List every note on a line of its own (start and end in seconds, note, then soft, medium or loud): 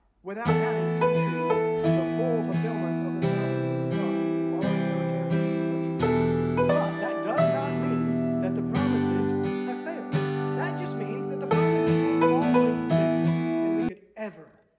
0.45 1.14 A2 medium
0.45 1.14 E3 medium
0.45 1.14 A3 medium
0.45 1.15 B3 medium
0.45 1.16 E4 medium
0.45 1.04 A4 medium
1.01 1.51 B4 medium
1.14 1.84 E3 soft
1.14 1.84 A3 soft
1.14 1.84 B3 soft
1.14 1.85 E4 soft
1.50 1.85 A4 medium
1.84 2.53 A2 medium
1.84 2.52 E3 medium
1.84 2.52 A3 medium
1.84 2.53 B3 medium
1.84 2.83 E4 medium
1.84 2.55 E4 medium
2.52 3.22 E3 soft
2.52 3.22 A3 soft
2.52 3.23 B3 soft
2.52 3.23 E4 soft
3.22 3.91 C3 medium
3.22 3.90 E3 medium
3.22 3.91 G3 medium
3.22 3.92 C4 medium
3.22 3.93 E4 medium
3.91 4.61 E3 soft
3.91 4.62 G3 soft
3.91 4.61 C4 medium
3.91 4.63 E4 medium
4.61 5.30 C3 medium
4.61 5.30 E3 medium
4.61 5.31 G3 medium
4.61 5.31 C4 medium
4.61 5.32 E4 medium
5.30 6.00 E3 soft
5.30 6.00 G3 soft
5.30 6.00 C4 soft
5.30 6.01 E4 medium
5.99 6.68 E2 medium
5.99 6.68 B2 medium
5.99 6.67 E3 medium
5.99 6.69 G3 medium
5.99 6.69 D4 medium
5.99 6.69 E4 medium
5.99 6.52 A4 medium
6.57 6.70 B4 medium
6.68 7.37 E3 soft
6.68 7.39 G3 soft
6.68 7.39 D4 soft
6.68 7.39 E4 soft
6.68 7.40 D5 medium
7.36 8.74 E2 medium
7.36 8.74 B2 medium
7.36 8.75 E3 medium
7.36 8.75 G3 medium
7.36 8.76 D4 medium
7.36 8.37 E5 medium
7.41 8.76 E4 medium
8.74 9.44 G2 medium
8.74 9.44 D3 medium
8.74 9.42 G3 medium
8.74 9.44 B3 medium
8.74 9.44 D4 medium
8.74 9.45 G4 medium
9.43 10.13 G3 soft
9.43 10.14 B3 soft
9.43 10.14 D4 medium
9.43 10.15 G4 medium
10.12 11.51 G2 medium
10.12 11.51 D3 medium
10.12 11.51 G3 medium
10.12 11.52 B3 medium
10.12 11.52 D4 medium
10.12 11.53 G4 medium
11.51 11.85 A2 medium
11.51 11.85 E3 medium
11.51 11.86 A3 medium
11.51 11.86 B3 medium
11.51 11.87 E4 medium
11.51 12.23 A4 medium
11.87 12.42 A2 medium
11.87 12.41 E3 medium
11.87 12.41 A3 medium
11.87 12.41 B3 medium
11.87 12.40 E4 medium
12.21 12.29 B4 medium
12.41 12.88 A2 medium
12.41 12.89 E3 soft
12.41 12.89 A3 soft
12.41 12.90 B3 medium
12.41 12.90 E4 medium
12.54 12.62 B4 medium
12.89 13.25 A2 medium
12.89 13.23 E3 medium
12.89 13.24 A3 medium
12.89 13.25 B3 medium
12.89 13.89 E4 medium
12.89 13.26 E4 medium
13.24 13.80 E3 medium
13.24 13.80 A3 medium
13.24 13.80 B3 medium
13.24 13.78 E4 medium
13.80 13.89 A3 soft
13.80 13.89 B3 soft
13.80 13.89 E4 soft